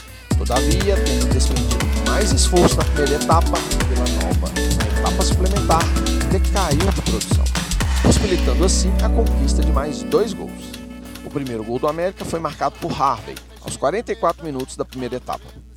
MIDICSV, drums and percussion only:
0, 0, Header, 1, 3, 480
1, 0, Start_track
1, 0, Tempo, 500000
1, 300, Time_signature, 4, 2, 24, 8
1, 12391, End_track
2, 0, Start_track
2, 0, Title_t, "Djembe"
2, 4623, Note_on_c, 9, 62, 114
2, 4719, Note_off_c, 9, 62, 0
2, 4861, Note_on_c, 9, 63, 97
2, 4957, Note_off_c, 9, 63, 0
2, 5346, Note_on_c, 9, 63, 75
2, 5442, Note_off_c, 9, 63, 0
2, 5482, Note_on_c, 9, 62, 113
2, 5578, Note_off_c, 9, 62, 0
2, 5720, Note_on_c, 9, 63, 71
2, 5816, Note_off_c, 9, 63, 0
2, 12391, End_track
3, 0, Start_track
3, 0, Title_t, "Drums"
3, 299, Note_on_c, 9, 36, 124
3, 301, Note_on_c, 9, 82, 67
3, 395, Note_off_c, 9, 36, 0
3, 397, Note_off_c, 9, 82, 0
3, 442, Note_on_c, 9, 42, 32
3, 443, Note_on_c, 9, 82, 38
3, 538, Note_off_c, 9, 42, 0
3, 539, Note_off_c, 9, 82, 0
3, 539, Note_on_c, 9, 46, 95
3, 635, Note_off_c, 9, 46, 0
3, 683, Note_on_c, 9, 42, 57
3, 683, Note_on_c, 9, 45, 89
3, 684, Note_on_c, 9, 82, 79
3, 779, Note_off_c, 9, 42, 0
3, 779, Note_off_c, 9, 45, 0
3, 779, Note_on_c, 9, 36, 122
3, 780, Note_off_c, 9, 82, 0
3, 781, Note_on_c, 9, 26, 111
3, 781, Note_on_c, 9, 39, 94
3, 781, Note_on_c, 9, 45, 89
3, 782, Note_on_c, 9, 82, 67
3, 875, Note_off_c, 9, 36, 0
3, 877, Note_off_c, 9, 26, 0
3, 877, Note_off_c, 9, 39, 0
3, 877, Note_off_c, 9, 45, 0
3, 878, Note_off_c, 9, 82, 0
3, 923, Note_on_c, 9, 42, 30
3, 924, Note_on_c, 9, 82, 40
3, 1019, Note_off_c, 9, 42, 0
3, 1020, Note_off_c, 9, 82, 0
3, 1020, Note_on_c, 9, 46, 93
3, 1116, Note_off_c, 9, 46, 0
3, 1161, Note_on_c, 9, 42, 54
3, 1163, Note_on_c, 9, 82, 81
3, 1257, Note_off_c, 9, 42, 0
3, 1259, Note_off_c, 9, 82, 0
3, 1259, Note_on_c, 9, 36, 117
3, 1262, Note_on_c, 9, 82, 64
3, 1355, Note_off_c, 9, 36, 0
3, 1358, Note_off_c, 9, 82, 0
3, 1403, Note_on_c, 9, 42, 45
3, 1404, Note_on_c, 9, 82, 39
3, 1499, Note_off_c, 9, 42, 0
3, 1500, Note_off_c, 9, 82, 0
3, 1500, Note_on_c, 9, 45, 89
3, 1500, Note_on_c, 9, 46, 96
3, 1596, Note_off_c, 9, 45, 0
3, 1596, Note_off_c, 9, 46, 0
3, 1642, Note_on_c, 9, 42, 56
3, 1643, Note_on_c, 9, 82, 80
3, 1738, Note_off_c, 9, 42, 0
3, 1739, Note_off_c, 9, 82, 0
3, 1739, Note_on_c, 9, 36, 121
3, 1740, Note_on_c, 9, 26, 118
3, 1740, Note_on_c, 9, 39, 103
3, 1741, Note_on_c, 9, 82, 67
3, 1835, Note_off_c, 9, 36, 0
3, 1836, Note_off_c, 9, 26, 0
3, 1836, Note_off_c, 9, 39, 0
3, 1837, Note_off_c, 9, 82, 0
3, 1882, Note_on_c, 9, 42, 45
3, 1883, Note_on_c, 9, 82, 40
3, 1978, Note_off_c, 9, 42, 0
3, 1979, Note_off_c, 9, 82, 0
3, 1980, Note_on_c, 9, 46, 95
3, 2076, Note_off_c, 9, 46, 0
3, 2123, Note_on_c, 9, 26, 64
3, 2123, Note_on_c, 9, 42, 53
3, 2124, Note_on_c, 9, 82, 77
3, 2219, Note_off_c, 9, 26, 0
3, 2219, Note_off_c, 9, 42, 0
3, 2219, Note_on_c, 9, 36, 127
3, 2220, Note_off_c, 9, 82, 0
3, 2222, Note_on_c, 9, 82, 70
3, 2315, Note_off_c, 9, 36, 0
3, 2318, Note_off_c, 9, 82, 0
3, 2365, Note_on_c, 9, 42, 30
3, 2366, Note_on_c, 9, 82, 40
3, 2461, Note_off_c, 9, 42, 0
3, 2461, Note_on_c, 9, 46, 97
3, 2462, Note_off_c, 9, 82, 0
3, 2557, Note_off_c, 9, 46, 0
3, 2603, Note_on_c, 9, 42, 56
3, 2603, Note_on_c, 9, 45, 95
3, 2604, Note_on_c, 9, 82, 85
3, 2699, Note_off_c, 9, 42, 0
3, 2699, Note_off_c, 9, 45, 0
3, 2699, Note_on_c, 9, 36, 124
3, 2700, Note_off_c, 9, 82, 0
3, 2703, Note_on_c, 9, 26, 108
3, 2703, Note_on_c, 9, 39, 93
3, 2703, Note_on_c, 9, 45, 92
3, 2704, Note_on_c, 9, 82, 68
3, 2795, Note_off_c, 9, 36, 0
3, 2799, Note_off_c, 9, 26, 0
3, 2799, Note_off_c, 9, 39, 0
3, 2799, Note_off_c, 9, 45, 0
3, 2800, Note_off_c, 9, 82, 0
3, 2844, Note_on_c, 9, 42, 30
3, 2846, Note_on_c, 9, 82, 42
3, 2940, Note_off_c, 9, 42, 0
3, 2941, Note_on_c, 9, 46, 90
3, 2942, Note_off_c, 9, 82, 0
3, 3037, Note_off_c, 9, 46, 0
3, 3083, Note_on_c, 9, 42, 54
3, 3084, Note_on_c, 9, 82, 82
3, 3179, Note_off_c, 9, 42, 0
3, 3180, Note_off_c, 9, 82, 0
3, 3180, Note_on_c, 9, 36, 127
3, 3181, Note_on_c, 9, 82, 71
3, 3276, Note_off_c, 9, 36, 0
3, 3277, Note_off_c, 9, 82, 0
3, 3324, Note_on_c, 9, 42, 42
3, 3325, Note_on_c, 9, 82, 41
3, 3420, Note_off_c, 9, 42, 0
3, 3421, Note_off_c, 9, 82, 0
3, 3421, Note_on_c, 9, 39, 50
3, 3421, Note_on_c, 9, 46, 92
3, 3517, Note_off_c, 9, 39, 0
3, 3517, Note_off_c, 9, 46, 0
3, 3563, Note_on_c, 9, 42, 54
3, 3564, Note_on_c, 9, 82, 82
3, 3659, Note_off_c, 9, 42, 0
3, 3660, Note_off_c, 9, 82, 0
3, 3660, Note_on_c, 9, 26, 112
3, 3660, Note_on_c, 9, 36, 127
3, 3660, Note_on_c, 9, 39, 98
3, 3661, Note_on_c, 9, 82, 72
3, 3756, Note_off_c, 9, 26, 0
3, 3756, Note_off_c, 9, 36, 0
3, 3756, Note_off_c, 9, 39, 0
3, 3757, Note_off_c, 9, 82, 0
3, 3802, Note_on_c, 9, 42, 45
3, 3803, Note_on_c, 9, 82, 43
3, 3898, Note_off_c, 9, 42, 0
3, 3899, Note_off_c, 9, 82, 0
3, 3900, Note_on_c, 9, 46, 92
3, 3996, Note_off_c, 9, 46, 0
3, 4041, Note_on_c, 9, 26, 63
3, 4041, Note_on_c, 9, 42, 55
3, 4043, Note_on_c, 9, 82, 78
3, 4137, Note_off_c, 9, 26, 0
3, 4137, Note_off_c, 9, 42, 0
3, 4139, Note_off_c, 9, 82, 0
3, 4139, Note_on_c, 9, 63, 109
3, 4140, Note_on_c, 9, 36, 127
3, 4141, Note_on_c, 9, 82, 73
3, 4235, Note_off_c, 9, 63, 0
3, 4236, Note_off_c, 9, 36, 0
3, 4237, Note_off_c, 9, 82, 0
3, 4281, Note_on_c, 9, 42, 31
3, 4283, Note_on_c, 9, 82, 43
3, 4288, Note_on_c, 9, 62, 56
3, 4377, Note_off_c, 9, 42, 0
3, 4378, Note_on_c, 9, 46, 93
3, 4379, Note_off_c, 9, 82, 0
3, 4384, Note_off_c, 9, 62, 0
3, 4474, Note_off_c, 9, 46, 0
3, 4518, Note_on_c, 9, 63, 99
3, 4522, Note_on_c, 9, 42, 55
3, 4522, Note_on_c, 9, 45, 97
3, 4523, Note_on_c, 9, 82, 85
3, 4614, Note_off_c, 9, 63, 0
3, 4618, Note_off_c, 9, 42, 0
3, 4618, Note_off_c, 9, 45, 0
3, 4618, Note_on_c, 9, 26, 107
3, 4618, Note_on_c, 9, 39, 94
3, 4618, Note_on_c, 9, 45, 96
3, 4619, Note_off_c, 9, 82, 0
3, 4620, Note_on_c, 9, 36, 125
3, 4620, Note_on_c, 9, 82, 70
3, 4714, Note_off_c, 9, 26, 0
3, 4714, Note_off_c, 9, 39, 0
3, 4714, Note_off_c, 9, 45, 0
3, 4716, Note_off_c, 9, 36, 0
3, 4716, Note_off_c, 9, 82, 0
3, 4762, Note_on_c, 9, 42, 29
3, 4764, Note_on_c, 9, 82, 41
3, 4856, Note_on_c, 9, 62, 48
3, 4858, Note_off_c, 9, 42, 0
3, 4858, Note_on_c, 9, 63, 113
3, 4859, Note_on_c, 9, 46, 89
3, 4860, Note_off_c, 9, 82, 0
3, 4952, Note_off_c, 9, 62, 0
3, 4954, Note_off_c, 9, 63, 0
3, 4955, Note_off_c, 9, 46, 0
3, 5002, Note_on_c, 9, 42, 53
3, 5003, Note_on_c, 9, 82, 85
3, 5088, Note_on_c, 9, 62, 39
3, 5098, Note_off_c, 9, 42, 0
3, 5099, Note_off_c, 9, 82, 0
3, 5100, Note_on_c, 9, 36, 127
3, 5100, Note_on_c, 9, 82, 73
3, 5101, Note_on_c, 9, 63, 108
3, 5184, Note_off_c, 9, 62, 0
3, 5196, Note_off_c, 9, 36, 0
3, 5196, Note_off_c, 9, 82, 0
3, 5197, Note_off_c, 9, 63, 0
3, 5241, Note_on_c, 9, 42, 44
3, 5242, Note_on_c, 9, 82, 41
3, 5334, Note_on_c, 9, 62, 52
3, 5337, Note_off_c, 9, 42, 0
3, 5338, Note_off_c, 9, 82, 0
3, 5340, Note_on_c, 9, 45, 95
3, 5340, Note_on_c, 9, 46, 85
3, 5430, Note_off_c, 9, 62, 0
3, 5436, Note_off_c, 9, 45, 0
3, 5436, Note_off_c, 9, 46, 0
3, 5479, Note_on_c, 9, 64, 93
3, 5481, Note_on_c, 9, 63, 103
3, 5483, Note_on_c, 9, 42, 53
3, 5484, Note_on_c, 9, 82, 83
3, 5575, Note_off_c, 9, 64, 0
3, 5577, Note_off_c, 9, 63, 0
3, 5579, Note_off_c, 9, 42, 0
3, 5580, Note_off_c, 9, 82, 0
3, 5580, Note_on_c, 9, 36, 127
3, 5582, Note_on_c, 9, 26, 114
3, 5582, Note_on_c, 9, 39, 101
3, 5583, Note_on_c, 9, 82, 73
3, 5676, Note_off_c, 9, 36, 0
3, 5678, Note_off_c, 9, 26, 0
3, 5678, Note_off_c, 9, 39, 0
3, 5679, Note_off_c, 9, 82, 0
3, 5718, Note_on_c, 9, 63, 97
3, 5722, Note_on_c, 9, 62, 37
3, 5723, Note_on_c, 9, 42, 44
3, 5724, Note_on_c, 9, 82, 44
3, 5814, Note_off_c, 9, 63, 0
3, 5818, Note_off_c, 9, 62, 0
3, 5819, Note_off_c, 9, 42, 0
3, 5820, Note_off_c, 9, 82, 0
3, 5821, Note_on_c, 9, 46, 89
3, 5917, Note_off_c, 9, 46, 0
3, 5959, Note_on_c, 9, 62, 50
3, 5962, Note_on_c, 9, 26, 61
3, 5962, Note_on_c, 9, 42, 52
3, 5964, Note_on_c, 9, 82, 82
3, 5966, Note_on_c, 9, 64, 90
3, 6055, Note_off_c, 9, 62, 0
3, 6057, Note_on_c, 9, 63, 112
3, 6058, Note_off_c, 9, 26, 0
3, 6058, Note_off_c, 9, 42, 0
3, 6060, Note_off_c, 9, 82, 0
3, 6060, Note_on_c, 9, 36, 127
3, 6061, Note_on_c, 9, 82, 68
3, 6062, Note_off_c, 9, 64, 0
3, 6153, Note_off_c, 9, 63, 0
3, 6156, Note_off_c, 9, 36, 0
3, 6157, Note_off_c, 9, 82, 0
3, 6203, Note_on_c, 9, 42, 30
3, 6204, Note_on_c, 9, 82, 42
3, 6211, Note_on_c, 9, 62, 50
3, 6299, Note_off_c, 9, 42, 0
3, 6300, Note_off_c, 9, 82, 0
3, 6301, Note_on_c, 9, 46, 88
3, 6307, Note_off_c, 9, 62, 0
3, 6397, Note_off_c, 9, 46, 0
3, 6440, Note_on_c, 9, 64, 77
3, 6442, Note_on_c, 9, 42, 57
3, 6442, Note_on_c, 9, 45, 101
3, 6444, Note_on_c, 9, 82, 83
3, 6452, Note_on_c, 9, 63, 93
3, 6536, Note_off_c, 9, 64, 0
3, 6538, Note_off_c, 9, 42, 0
3, 6538, Note_off_c, 9, 45, 0
3, 6540, Note_off_c, 9, 82, 0
3, 6540, Note_on_c, 9, 26, 100
3, 6540, Note_on_c, 9, 36, 127
3, 6540, Note_on_c, 9, 39, 102
3, 6540, Note_on_c, 9, 45, 97
3, 6541, Note_on_c, 9, 82, 70
3, 6548, Note_off_c, 9, 63, 0
3, 6636, Note_off_c, 9, 26, 0
3, 6636, Note_off_c, 9, 36, 0
3, 6636, Note_off_c, 9, 39, 0
3, 6636, Note_off_c, 9, 45, 0
3, 6637, Note_off_c, 9, 82, 0
3, 6683, Note_on_c, 9, 42, 31
3, 6684, Note_on_c, 9, 82, 41
3, 6779, Note_off_c, 9, 42, 0
3, 6780, Note_off_c, 9, 82, 0
3, 6780, Note_on_c, 9, 46, 87
3, 6784, Note_on_c, 9, 62, 48
3, 6786, Note_on_c, 9, 63, 120
3, 6876, Note_off_c, 9, 46, 0
3, 6880, Note_off_c, 9, 62, 0
3, 6882, Note_off_c, 9, 63, 0
3, 6922, Note_on_c, 9, 42, 55
3, 6923, Note_on_c, 9, 82, 82
3, 7015, Note_on_c, 9, 62, 37
3, 7018, Note_off_c, 9, 42, 0
3, 7019, Note_off_c, 9, 82, 0
3, 7020, Note_on_c, 9, 36, 122
3, 7023, Note_on_c, 9, 82, 71
3, 7111, Note_off_c, 9, 62, 0
3, 7116, Note_off_c, 9, 36, 0
3, 7119, Note_off_c, 9, 82, 0
3, 7163, Note_on_c, 9, 42, 45
3, 7164, Note_on_c, 9, 82, 42
3, 7259, Note_off_c, 9, 42, 0
3, 7260, Note_off_c, 9, 82, 0
3, 7260, Note_on_c, 9, 39, 54
3, 7260, Note_on_c, 9, 46, 87
3, 7263, Note_on_c, 9, 63, 74
3, 7264, Note_on_c, 9, 62, 48
3, 7356, Note_off_c, 9, 39, 0
3, 7356, Note_off_c, 9, 46, 0
3, 7359, Note_off_c, 9, 63, 0
3, 7360, Note_off_c, 9, 62, 0
3, 7404, Note_on_c, 9, 42, 55
3, 7405, Note_on_c, 9, 82, 84
3, 7499, Note_on_c, 9, 36, 127
3, 7500, Note_off_c, 9, 42, 0
3, 7501, Note_off_c, 9, 82, 0
3, 7501, Note_on_c, 9, 26, 112
3, 7501, Note_on_c, 9, 39, 107
3, 7502, Note_on_c, 9, 82, 70
3, 7595, Note_off_c, 9, 36, 0
3, 7597, Note_off_c, 9, 26, 0
3, 7597, Note_off_c, 9, 39, 0
3, 7598, Note_off_c, 9, 82, 0
3, 7641, Note_on_c, 9, 62, 36
3, 7644, Note_on_c, 9, 42, 45
3, 7645, Note_on_c, 9, 82, 43
3, 7737, Note_off_c, 9, 62, 0
3, 7739, Note_on_c, 9, 36, 121
3, 7740, Note_off_c, 9, 42, 0
3, 7741, Note_off_c, 9, 82, 0
3, 7741, Note_on_c, 9, 49, 91
3, 7835, Note_off_c, 9, 36, 0
3, 7837, Note_off_c, 9, 49, 0
3, 7883, Note_on_c, 9, 62, 50
3, 7979, Note_off_c, 9, 62, 0
3, 12391, End_track
0, 0, End_of_file